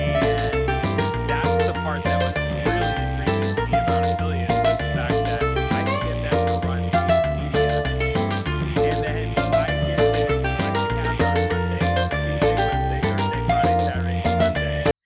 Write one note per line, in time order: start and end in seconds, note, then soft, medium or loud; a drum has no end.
0.00 0.16 D2 medium
0.00 0.16 D5 medium
0.07 high conga medium
0.15 0.22 E5 medium
0.22 0.47 A1 medium
0.22 0.43 D4 medium
0.22 0.44 F4 medium
0.22 0.44 A4 medium
0.22 0.50 D5 medium
0.22 high conga medium
0.22 high timbale medium
0.22 short guiro medium
0.38 high timbale medium
0.38 short guiro medium
0.52 0.77 C2 medium
0.52 0.67 A4 medium
0.52 high conga soft
0.52 high timbale medium
0.52 long guiro medium
0.68 0.99 G4 medium
0.83 1.08 G2 medium
0.83 1.04 C4 medium
0.83 1.05 E4 medium
0.83 1.05 G4 medium
0.83 high conga medium
0.83 high timbale medium
0.83 short guiro medium
0.98 1.27 A#4 medium
0.98 high conga medium
0.98 high timbale medium
0.98 short guiro medium
1.14 1.38 A#1 medium
1.14 high conga soft
1.14 high timbale medium
1.14 long guiro medium
1.29 1.59 A#4 medium
1.44 1.69 F2 medium
1.44 1.65 D4 medium
1.44 1.66 F4 medium
1.44 1.66 A#4 medium
1.44 high conga medium
1.44 high timbale medium
1.44 short guiro medium
1.59 1.65 A4 medium
1.59 high timbale medium
1.59 short guiro medium
1.75 1.99 F2 medium
1.75 2.03 A#4 medium
1.75 high conga soft
1.75 high timbale medium
1.75 long guiro medium
2.05 2.30 F2 medium
2.05 2.26 D4 medium
2.05 2.27 F4 medium
2.05 2.27 C5 medium
2.05 2.21 D5 medium
2.05 high conga medium
2.05 high timbale medium
2.05 short guiro medium
2.20 2.26 C5 medium
2.20 high timbale medium
2.20 short guiro medium
2.35 2.60 D2 medium
2.35 2.64 D5 medium
2.35 high conga soft
2.35 high timbale medium
2.35 long guiro medium
2.51 high conga medium
2.65 2.91 A1 medium
2.65 2.87 D4 medium
2.65 2.88 F4 medium
2.65 2.81 A4 medium
2.65 2.88 A4 medium
2.65 high conga medium
2.65 high timbale medium
2.65 short guiro medium
2.81 3.24 G4 medium
2.81 high timbale medium
2.81 short guiro medium
2.96 3.21 C2 loud
2.96 high conga soft
2.96 high timbale medium
2.96 long guiro medium
3.26 3.52 G2 medium
3.26 3.48 C4 medium
3.26 3.48 E4 medium
3.26 3.49 G4 medium
3.26 3.56 A4 medium
3.26 high conga medium
3.26 high timbale medium
3.26 short guiro medium
3.42 high timbale medium
3.42 short guiro medium
3.57 3.82 A#1 medium
3.57 3.63 A#4 medium
3.57 high conga soft
3.57 high timbale medium
3.57 long guiro medium
3.72 4.48 F5 medium
3.72 high conga medium
3.88 4.12 F2 medium
3.88 4.09 D4 medium
3.88 4.09 F4 medium
3.88 4.10 A#4 medium
3.88 high conga medium
3.88 high timbale medium
3.88 short guiro medium
4.03 high timbale medium
4.03 short guiro medium
4.18 4.43 F2 medium
4.18 high conga soft
4.18 high timbale medium
4.18 long guiro medium
4.49 4.74 A1 medium
4.49 4.70 D4 medium
4.49 4.71 F4 medium
4.49 4.71 A#4 medium
4.49 4.64 F5 medium
4.49 high conga medium
4.49 high timbale medium
4.49 low timbale medium
4.49 short guiro medium
4.64 4.69 E5 medium
4.64 high timbale medium
4.64 short guiro medium
4.79 5.04 D2 medium
4.79 5.08 D5 medium
4.79 high conga soft
4.79 high timbale medium
4.79 long guiro medium
4.95 high conga medium
5.09 5.34 A1 medium
5.09 5.31 D4 medium
5.09 5.31 F4 medium
5.09 5.31 A4 medium
5.09 5.41 D5 medium
5.09 high conga medium
5.09 high timbale medium
5.09 short guiro medium
5.25 high timbale medium
5.25 short guiro medium
5.41 5.65 C2 medium
5.41 5.55 A4 medium
5.41 high conga soft
5.41 high timbale medium
5.41 long guiro medium
5.56 5.84 G4 medium
5.70 5.96 G2 medium
5.70 5.92 C4 medium
5.70 5.92 E4 medium
5.70 5.92 G4 medium
5.70 high conga medium
5.70 high timbale medium
5.70 low timbale medium
5.70 short guiro medium
5.86 6.44 D5 medium
5.86 high timbale medium
5.86 short guiro medium
6.01 6.26 A#1 medium
6.01 high conga soft
6.01 high timbale medium
6.01 long guiro medium
6.31 6.57 F2 medium
6.31 6.53 D4 medium
6.31 6.53 F4 medium
6.31 6.53 A#4 medium
6.31 high conga medium
6.31 high timbale medium
6.31 short guiro medium
6.47 high timbale medium
6.47 short guiro medium
6.62 6.87 F2 medium
6.62 high conga soft
6.62 high timbale medium
6.62 long guiro medium
6.93 7.18 F2 medium
6.93 7.14 D4 medium
6.93 7.15 F4 medium
6.93 7.15 G4 medium
6.93 6.99 F5 medium
6.93 high conga medium
6.93 high timbale medium
6.93 short guiro medium
7.08 7.55 E5 medium
7.08 high conga medium
7.08 high timbale medium
7.08 short guiro medium
7.23 7.48 D2 medium
7.23 high conga soft
7.23 high timbale medium
7.23 long guiro medium
7.39 high conga medium
7.54 7.79 D2 medium
7.54 7.75 D4 medium
7.54 7.76 F4 medium
7.54 7.76 A4 medium
7.54 7.84 D5 medium
7.54 high conga medium
7.54 high timbale medium
7.54 short guiro medium
7.69 high timbale medium
7.69 short guiro medium
7.85 8.09 C2 medium
7.85 7.90 D5 medium
7.85 high conga soft
7.85 high timbale medium
7.85 long guiro medium
8.00 8.29 A4 medium
8.15 8.40 G2 medium
8.15 8.36 C4 medium
8.15 8.37 E4 medium
8.15 8.37 G4 medium
8.15 high conga medium
8.15 high timbale medium
8.15 low timbale medium
8.15 short guiro medium
8.31 8.36 G4 medium
8.31 high timbale medium
8.31 short guiro medium
8.45 8.70 D2 medium
8.45 9.34 F4 medium
8.45 high conga soft
8.45 high timbale medium
8.45 long guiro medium
8.61 high conga medium
8.76 9.01 A1 medium
8.76 8.97 D4 medium
8.76 8.98 F4 medium
8.76 8.98 A4 medium
8.76 high conga medium
8.76 high timbale medium
8.76 short guiro medium
8.91 high timbale medium
8.91 short guiro medium
9.06 9.31 A1 medium
9.06 high conga soft
9.06 high timbale medium
9.06 long guiro medium
9.36 9.62 A1 medium
9.36 9.58 D4 medium
9.36 9.58 F4 medium
9.36 9.59 C5 medium
9.36 9.42 F5 medium
9.36 high conga medium
9.36 high timbale medium
9.36 short guiro medium
9.52 9.58 E5 medium
9.52 high conga medium
9.52 high timbale medium
9.52 short guiro medium
9.67 9.92 D2 medium
9.67 9.97 D5 loud
9.67 high conga soft
9.67 high timbale medium
9.67 long guiro medium
9.82 high conga medium
9.98 10.23 A1 medium
9.98 10.19 D4 medium
9.98 10.20 F4 medium
9.98 10.20 A4 medium
9.98 10.26 D5 medium
9.98 high conga medium
9.98 high timbale medium
9.98 short guiro medium
10.14 high timbale medium
10.14 short guiro medium
10.28 10.53 C2 medium
10.28 10.34 A4 medium
10.28 high conga soft
10.28 high timbale medium
10.28 long guiro medium
10.44 10.75 G4 medium
10.59 10.84 G2 medium
10.59 10.80 C4 medium
10.59 10.81 E4 medium
10.59 10.81 G4 medium
10.59 high conga medium
10.59 high timbale medium
10.59 short guiro medium
10.75 11.04 A#4 medium
10.75 high timbale medium
10.75 short guiro medium
10.89 11.14 A#1 medium
10.89 high conga soft
10.89 high timbale medium
10.89 long guiro medium
11.05 11.10 A#4 medium
11.19 11.45 F2 medium
11.19 11.41 D4 medium
11.19 11.41 F4 medium
11.19 11.42 A#4 medium
11.19 11.35 A#4 medium
11.19 high conga medium
11.19 high timbale medium
11.19 short guiro medium
11.35 11.50 A4 medium
11.35 high timbale medium
11.35 short guiro medium
11.50 11.75 F2 medium
11.50 11.82 A#4 medium
11.50 high conga soft
11.50 high timbale medium
11.50 long guiro medium
11.81 12.05 F2 medium
11.81 12.02 D4 medium
11.81 12.02 F4 medium
11.81 12.03 C5 medium
11.81 11.97 D5 medium
11.81 high conga medium
11.81 high timbale medium
11.81 short guiro medium
11.96 12.01 C5 medium
11.96 high timbale medium
11.96 short guiro medium
12.11 12.36 D2 medium
12.11 12.43 D5 medium
12.11 high conga soft
12.11 high timbale medium
12.11 long guiro medium
12.42 12.66 A1 medium
12.42 12.63 D4 medium
12.42 12.63 F4 medium
12.42 12.64 A4 medium
12.42 12.57 A4 medium
12.42 high conga medium
12.42 high timbale medium
12.42 short guiro medium
12.57 13.00 G4 medium
12.57 high timbale medium
12.57 short guiro medium
12.72 12.97 C2 medium
12.72 high conga soft
12.72 high timbale medium
12.72 long guiro medium
13.02 13.27 G2 medium
13.02 13.24 C4 medium
13.02 13.24 E4 medium
13.02 13.24 G4 medium
13.02 13.09 A4 medium
13.02 high conga medium
13.02 high timbale medium
13.02 short guiro medium
13.18 13.47 A#4 medium
13.18 high timbale medium
13.18 short guiro medium
13.33 13.58 A#1 medium
13.33 high conga soft
13.33 high timbale medium
13.33 long guiro medium
13.48 14.24 F5 medium
13.48 high conga medium
13.63 13.88 F2 loud
13.63 13.85 D4 medium
13.63 13.85 F4 medium
13.63 13.85 A#4 medium
13.63 high conga medium
13.63 high timbale medium
13.63 short guiro medium
13.79 high timbale medium
13.79 short guiro medium
13.94 14.19 F2 loud
13.94 high conga soft
13.94 long guiro medium
14.24 14.49 F2 medium
14.24 14.46 D4 medium
14.24 14.46 F4 medium
14.24 14.46 A#4 medium
14.24 14.40 F5 medium
14.24 high conga medium
14.24 low timbale medium
14.24 short guiro medium
14.40 14.45 E5 medium
14.40 high conga medium
14.40 low timbale medium
14.40 short guiro medium
14.55 14.80 D2 medium
14.55 14.84 D5 medium
14.55 high conga soft
14.55 high timbale medium
14.55 long guiro medium
14.85 14.91 A1 loud
14.85 14.91 D4 medium
14.85 14.91 F4 medium
14.85 14.91 A4 medium
14.85 14.91 D5 medium
14.85 high conga medium
14.85 high timbale medium
14.85 short guiro medium